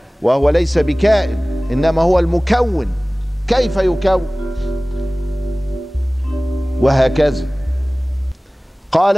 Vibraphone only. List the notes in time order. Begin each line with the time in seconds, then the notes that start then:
0.73 C4 D#4
0.79 G4 D5
1.62 C4 D#4 G4
1.67 D5
3.49 B3 F4
3.54 G4 D5
4.37 B3 F4
4.42 G4 D5
6.24 C4 D#4
6.30 G4 D5
7.14 C4 D#4 G4
7.18 D5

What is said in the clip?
وهو ليس بكائن إنما هو المكون. كيف يكون؟ وهكذا. قال